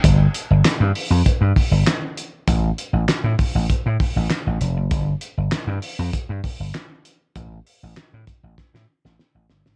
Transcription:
<<
  \new Staff \with { instrumentName = "Slap bass" } { \clef bass \time 4/4 \key a \phrygian \tempo 4 = 98 g,,8 r16 g,,16 r16 g,16 r16 f,16 r16 g,16 r16 g,,16 r4 | a,,8 r16 a,,16 r16 a,16 r16 a,,16 r16 a,16 r16 a,,16 r16 a,,16 f,,16 fis,,16 | g,,8 r16 g,,16 r16 g,16 r16 f,16 r16 g,16 r16 g,,16 r4 | a,,8 r16 a,,16 r16 a,16 r16 a,,16 r16 a,16 r16 a,,16 r16 a,,16 g,,16 aes,,16 | }
  \new DrumStaff \with { instrumentName = "Drums" } \drummode { \time 4/4 <hh bd>8 hh8 <hc hh sn>8 hho8 <hh bd>8 <hho bd>8 <hc hh sn>8 hh8 | <hh bd>8 hh8 <hc hh sn>8 <hho bd>8 <hh bd>8 <hho bd>8 <hc hh sn>8 hh8 | <hh bd>8 hh8 <hc hh sn>8 hho8 <hh bd>8 <hho bd>8 <hc hh sn>8 hh8 | <hh bd>8 hho8 <hc hh sn>8 <hh bd>8 <bd sn>16 sn8 sn16 sn8 sn16 sn16 | }
>>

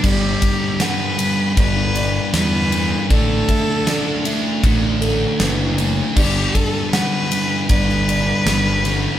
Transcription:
<<
  \new Staff \with { instrumentName = "Felt piano" } { \time 4/4 \key g \major \tempo 4 = 78 d''4 fis''4 d''8 d''4 r8 | d''8 e''8 d''8 e''4 a'8 b'4 | d''4 fis''4 d''8 d''4 r8 | }
  \new Staff \with { instrumentName = "Cello" } { \time 4/4 \key g \major g'4 b'4 b'4 b'4 | a'2 r2 | g'8 a'8 b'4 b'2 | }
  \new Staff \with { instrumentName = "Distorted electric guitar" } { \clef bass \time 4/4 \key g \major <g, d g>4 <g, d g>8 <g, d g>8 <g, d g>4 <g, d g>8 <g, d g>8 | <d a d'>4 <d a d'>8 <d a d'>8 <d a d'>4 <d a d'>8 <d a d'>8 | <g, d g>4 <g, d g>8 <g, d g>8 <g, d g>4 <g, d g>8 <g, d g>8 | }
  \new Staff \with { instrumentName = "Distorted electric guitar" } { \clef bass \time 4/4 \key g \major <g, d g>4 <g, d g>8 <g, d g>8 <g, d g>4 <g, d g>8 <g, d g>8 | <d a d'>4 <d a d'>8 <d a d'>8 <d a d'>4 <d a d'>8 <d a d'>8 | <g, d g>4 <g, d g>8 <g, d g>8 <g, d g>4 <g, d g>8 <g, d g>8 | }
  \new Staff \with { instrumentName = "Fingered electric bass" } { \clef bass \time 4/4 \key g \major g,,8 r4. g,,4 e,4 | a,,8 r4. a,,4 fis,,4 | g,,8 r4. g,,4 g,,4 | }
  \new DrumStaff \with { instrumentName = "Drums" } \drummode { \time 4/4 <cymc bd>8 <bd cymr>8 <cymr sn>8 cymr8 <bd cymr>8 cymr8 <cymr sn>8 cymr8 | <bd cymr>8 <bd cymr>8 <cymr sn>8 cymr8 <bd cymr>8 cymr8 <cymr sn>8 cymr8 | <cymc bd>8 <bd cymr>8 <cymr sn>8 cymr8 <bd cymr>16 sn16 cymr8 <cymr sn>8 <cymr sn>8 | }
>>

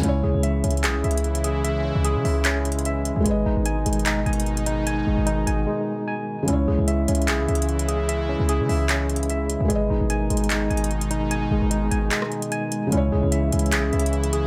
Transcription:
<<
  \new Staff \with { instrumentName = "Tine electric piano" } { \time 4/4 \key cis \minor \tempo 4 = 149 cis'8 gis'8 e''8 cis'8 gis'8 e''4 gis'8 | e''8 cis'8 gis'8 e''8 cis'4 e''4 | gis8 dis'8 gis''8 gis8 dis'8 gis''4 dis'8 | gis''8 gis8 dis'8 gis''8 gis4 gis''4 |
cis'8 gis'8 e''8 cis'8 gis'8 e''4 gis'8 | e''8 cis'8 gis'8 e''8 cis'4 e''4 | gis8 dis'8 gis''8 gis8 dis'8 gis''4 dis'8 | gis''8 gis8 dis'8 gis''8 gis4 gis''4 |
cis'8 gis'8 e''8 cis'8 gis'8 e''4 gis'8 | }
  \new Staff \with { instrumentName = "Felt piano" } { \time 4/4 \key cis \minor <cis gis e' cis''>1~ | <cis gis e' cis''>1 | <gis gis' b' dis''>1~ | <gis gis' b' dis''>1 |
<cis gis e' cis''>1~ | <cis gis e' cis''>1 | <gis gis' b' dis''>1~ | <gis gis' b' dis''>1 |
<cis gis e' cis''>1 | }
  \new Staff \with { instrumentName = "Analog synth pad" } { \clef bass \time 4/4 \key cis \minor << { <cis e e'>1~ | <cis e e'>1 | <b, dis dis'>1~ | <b, dis dis'>1 |
<cis e e'>1~ | <cis e e'>1 | <b, dis dis'>1~ | <b, dis dis'>1 |
<cis e e'>1 | } \\ { gis1~ | gis1~ | gis1~ | gis1 |
gis1~ | gis1~ | gis1~ | gis1~ |
gis1 | } >> }
  \new Staff \with { instrumentName = "808-style bass" } { \clef bass \time 4/4 \key cis \minor cis,8 cis,16 cis,8. cis,8 b,,16 cis,16 cis,4.~ | cis,8. cis,8 cis16 cis,2~ cis,16 cis,16 | gis,,8 gis,,16 gis,,8. gis,,4 gis,,4.~ | gis,,8 gis,,16 gis,,8. gis,,8 r2 |
cis,8 cis,16 cis,8. cis,8 b,,16 cis,16 cis,4.~ | cis,8. cis,8 cis16 cis,2~ cis,16 cis,16 | gis,,8 gis,,16 gis,,8. gis,,4 gis,,4.~ | gis,,8 gis,,16 gis,,8. gis,,8 r2 |
cis,8 cis,16 cis,8. cis,8 b,,16 cis,16 cis,4. | }
  \new DrumStaff \with { instrumentName = "Drums" } \drummode { \time 4/4 hh4 \tuplet 3/2 { hh16 r16 r16 hh16 hh16 hh16 <hc hh>16 r16 r16 hh16 hh16 hh16 } hh16 hh16 hh8 | hh4 hh8 hho8 \tuplet 3/2 { <hc hh>16 r16 r16 hh16 hh16 hh16 } hh8 hh8 | hh4 \tuplet 3/2 { hh16 r16 r16 hh16 hh16 hh16 <hc hh>16 r16 r16 hh16 hh16 hh16 } hh16 hh16 hh8 | hh4 hh8 hh8 r4 r4 |
hh4 \tuplet 3/2 { hh16 r16 r16 hh16 hh16 hh16 <hc hh>16 r16 r16 hh16 hh16 hh16 } hh16 hh16 hh8 | hh4 hh8 hho8 \tuplet 3/2 { <hc hh>16 r16 r16 hh16 hh16 hh16 } hh8 hh8 | hh4 \tuplet 3/2 { hh16 r16 r16 hh16 hh16 hh16 <hc hh>16 r16 r16 hh16 hh16 hh16 } hh16 hh16 hh8 | hh4 hh8 hh8 <hc hh>16 ss16 hh16 hh16 hh8 hh8 |
hh4 \tuplet 3/2 { hh16 r16 r16 hh16 hh16 hh16 <hc hh>16 r16 r16 hh16 hh16 hh16 } hh16 hh16 hh8 | }
>>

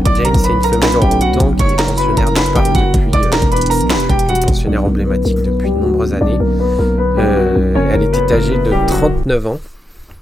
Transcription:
<<
  \new Staff \with { instrumentName = "Grand piano" } { \time 4/4 \key b \minor \tempo 4 = 156 <d'' d'''>8 <ais' ais''>8 <b' b''>8 <ais' ais''>8 <b' b''>8 <g' g''>8 <fis' fis''>8 r8 | <cis'' cis'''>8 <ais' ais''>8 <b' b''>8 <ais' ais''>8 <b' b''>8 <g' g''>8 <fis' fis''>8 r8 | <d'' d'''>8 <ais' ais''>8 <b' b''>8 <ais' ais''>8 <b' b''>8 <g' g''>8 <fis' fis''>8 r8 | <d' d''>8 <ais ais'>8 <b b'>8 <ais ais'>8 <b b'>8 <g g'>8 <fis fis'>8 r8 |
<d' d''>8 <ais ais'>8 <b b'>8 <ais ais'>8 <b b'>8 <g g'>8 <fis fis'>8 r8 | <cis' cis''>8 <ais ais'>8 <b b'>8 <ais ais'>8 <b b'>8 <g g'>8 <fis fis'>8 r8 | }
  \new Staff \with { instrumentName = "Analog synth pad" } { \time 4/4 \key b \minor <d b cis'>1 | <fis e' ais'>1 | <e b d' g'>1 | <d b cis'>1~ |
<d b cis'>1 | <fis e' ais'>1 | }
  \new Staff \with { instrumentName = "808-style bass" } { \clef bass \time 4/4 \key b \minor b,,8. b,,4.~ b,,16 b,,8. d,16 b,,8 | fis,,4. fis,,4 fis,,8 fis,,8 fis,,8 | e,,8. e,,4 b,,16. e,,16. e,,4 e,,8 | b,,8 b,,4 b,,4~ b,,16 d,4~ d,16 |
b,,8 b,,4 b,,2 b,,8 | fis,,8 fis,,4 fis,,2~ fis,,8 | }
  \new DrumStaff \with { instrumentName = "Drums" } \drummode { \time 4/4 <hh bd>16 hh16 hh16 <hh bd>16 hh8 hh16 hh16 <hc hh sn>16 hh16 <hh bd>16 hh16 hh8 <hh bd>8 | <hh bd>16 hh16 <hc hh sn>16 hh16 hh8 <hh bd>16 hh16 <hc hh sn>16 hh16 <hh bd>16 hh16 <hh bd>8 <hh bd>8 | <hh bd>16 hh16 <hc hh sn>16 <hh bd>16 hh32 hh32 hh32 hh32 hho16 hh16 <hc hh sn>16 hh16 <hh bd>16 hh16 \tuplet 3/2 { hh16 hh16 hh16 <hh bd>16 r16 r16 } | r4 r4 r4 r4 |
r4 r4 r4 r4 | r4 r4 r4 r4 | }
>>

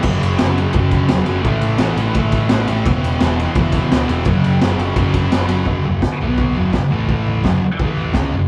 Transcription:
<<
  \new Staff \with { instrumentName = "Distorted electric guitar" } { \clef bass \time 4/4 \key fis \minor \tempo 4 = 170 <fis, cis fis>4 <fis, cis fis>8 <cis fis>8 <fis, cis fis>4 <fis, cis fis>8 <cis fis>8 | <a, e a>4 <a, e a>8 <e a>8 <a, e a>4 <a, e a>8 <e a>8 | <e, b, e>4 <e, b, e>8 <b, e>8 <e, b, e>4 <e, b, e>8 <b, e>8 | <fis, cis fis>4 <fis, cis fis>8 <cis fis>8 <fis, cis fis>4 <fis, cis fis>8 <cis fis>8 |
<fis, cis fis>8 <fis, cis>8 r8 <b, fis b>4 <fis, cis fis>8 <fis, cis>8 <a, e a>8~ | <a, e a>4 <fis, cis fis>8 r8 <a, e a>4 <cis gis cis'>8 <fis, cis>8 | }
  \new Staff \with { instrumentName = "Picked electric bass" } { \clef bass \time 4/4 \key fis \minor fis,,8 fis,,8 fis,,4 fis,,4 e,,8 fis,,8 | a,,8 a,,8 a,,8 a,,8 a,,8 a,,8 a,,8 a,,8 | e,,8 e,,8 e,,4 e,,4 d,8 e,,8 | fis,,8 fis,,8 fis,,8 fis,,8 fis,,8 fis,,8 fis,,8 fis,,8 |
fis,,8 fis,,8 r8 b,,4 fis,,8 fis,,8 a,,8~ | a,,4 fis,,8 r8 a,,4 cis,8 fis,,8 | }
  \new DrumStaff \with { instrumentName = "Drums" } \drummode { \time 4/4 <cymc bd>8 cymr8 <cymr sn>8 cymr8 <bd cymr>8 <bd cymr>8 <cymr sn>8 cymr8 | <bd cymr>8 cymr8 <cymr sn>8 cymr8 <bd cymr>8 <bd cymr>8 <cymr sn>8 cymr8 | <bd cymr>8 cymr8 <cymr sn>8 cymr8 <bd cymr>8 <bd cymr>8 <cymr sn>8 cymr8 | <bd cymr>8 cymr8 <cymr sn>8 cymr8 <bd cymr>8 <bd cymr>8 <cymr sn>8 cymr8 |
<bd tomfh>8 tomfh8 <bd sn tomfh>8 tomfh8 <bd tomfh>8 tomfh8 <bd sn tomfh>8 tomfh8 | <bd tomfh>8 tomfh8 <bd sn tomfh>8 tomfh8 <bd tomfh>8 tomfh8 <bd sn tomfh>8 tomfh8 | }
>>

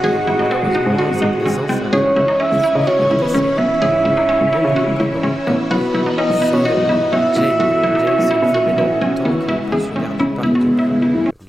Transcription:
<<
  \new Staff \with { instrumentName = "Soft synth lead" } { \time 4/4 \key e \major \tempo 4 = 127 fis''2~ fis''8 r4. | cis''4 e''8. dis''16 cis''8. b'16 cis''8 e''8~ | e''2~ e''8 r4. | b'4 dis''8. cis''16 dis''4 e''8 e''8~ |
e''2. r4 | r4. cis'8 b4 b8 e'8 | }
  \new Staff \with { instrumentName = "Synth keys" } { \time 4/4 \key e \major <fis' gis' dis''>1 | <cis' e' cis''>1 | <cis' e' cis''>1 | <e' fis' b'>1 |
<e' fis' a'>2~ <e' fis' a'>8 <e' fis' b'>4. | r1 | }
  \new Staff \with { instrumentName = "Synth arpeggio sound" } { \time 4/4 \key e \major gis'8 e'16 dis'16 bis8 dis'8 fis'8 dis'8 cis'8 bis8 | gis'8 e'16 dis'16 cis'8 e'8 fis'8 e'8 cis'8 b8 | gis'8 e'16 dis'16 cis'8 e'8 fis'8 e'8 cis'8 b8 | fis'8 e'16 dis'16 cis'8 e'8 fis'8 e'8 cis'8 b8 |
fis'8 e'16 dis'16 cis'8 e'8 fis'8 e'8 cis'8 b8 | e'8 gis'8 cis'8 e'8 e'16 fis'8 e'8 e'8 cis'16 | }
  \new Staff \with { instrumentName = "String machine" } { \time 4/4 \key e \major << { <bis, fis'>1 | <e e'>1~ | <e e'>1 | <e fis'>1~ |
<e fis'>1 | <cis e'>1 | } \\ { gis1 | cis'1~ | cis'1 | b1 |
cis'1 | gis1 | } >> }
  \new Staff \with { instrumentName = "FM bass" } { \clef bass \time 4/4 \key e \major gis,,16 r16 gis,,16 r8 gis,,16 r16 gis,16 r16 gis,,16 gis,,16 r16 gis,,16 r16 bis,,16 r16 | cis,16 r16 cis,16 r8 cis,16 r16 cis16 r16 cis,16 cis,16 r16 cis,16 r16 b,,16 r16 | cis,16 r16 cis,16 r8 cis,16 r16 cis16 r16 cis,16 cis,16 r16 cis,16 r16 a,,16 r16 | b,,16 r16 b,,16 r8 b,,16 r16 b,16 r16 b,,16 b,,16 r16 b,,16 r16 a,,16 r16 |
b,,16 r16 b,,16 r8 b,,16 r16 b,16 r16 b,,16 b,,16 r16 b,,16 r16 dis,16 r16 | e,,16 r16 e,16 r16 e,,16 r16 e,,16 r16 e,,16 r16 e,,16 r16 e,,16 r16 fis,,16 r16 | }
>>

